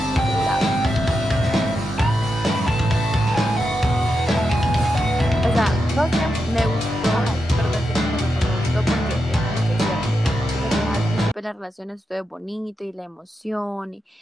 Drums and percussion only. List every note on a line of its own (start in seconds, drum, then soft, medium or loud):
0.16 kick loud
0.16 open hi-hat medium
0.38 open hi-hat medium
0.61 snare loud
0.61 open hi-hat medium
0.85 kick medium
0.85 open hi-hat medium
0.96 kick medium
1.07 kick loud
1.07 open hi-hat medium
1.30 kick medium
1.30 open hi-hat medium
1.43 snare soft
1.54 snare loud
1.54 open hi-hat medium
1.78 open hi-hat medium
1.99 kick loud
1.99 open hi-hat medium
2.23 open hi-hat medium
2.45 snare loud
2.45 open hi-hat medium
2.68 kick medium
2.68 open hi-hat medium
2.79 kick medium
2.91 kick loud
2.91 open hi-hat medium
3.14 kick medium
3.14 open hi-hat medium
3.26 snare soft
3.37 snare loud
3.37 open hi-hat loud
3.60 open hi-hat medium
3.83 kick loud
3.83 open hi-hat medium
4.06 open hi-hat medium
4.28 snare loud
4.28 open hi-hat medium
4.51 kick medium
4.51 open hi-hat medium
4.63 kick medium
4.74 kick loud
4.74 open hi-hat medium
4.97 kick medium
4.97 open hi-hat medium
5.20 kick medium
5.32 kick medium
5.43 kick medium
5.55 snare loud
5.66 kick loud
5.66 ride loud
5.89 ride medium
6.13 snare loud
6.13 ride loud
6.35 ride medium
6.58 kick loud
6.58 ride loud
6.81 ride medium
7.04 snare loud
7.04 ride loud
7.26 ride medium
7.49 kick loud
7.49 ride loud
7.73 ride medium
7.95 snare loud
7.95 ride loud
8.18 ride medium
8.41 kick loud
8.41 ride loud
8.65 ride medium
8.87 snare loud
8.87 ride loud
9.11 ride medium
9.34 kick loud
9.34 ride loud
9.57 ride medium
9.79 snare loud
9.79 ride loud
10.03 ride medium
10.26 kick loud
10.26 ride loud
10.49 ride medium
10.71 snare loud
10.71 ride loud
10.94 ride medium
11.18 snare medium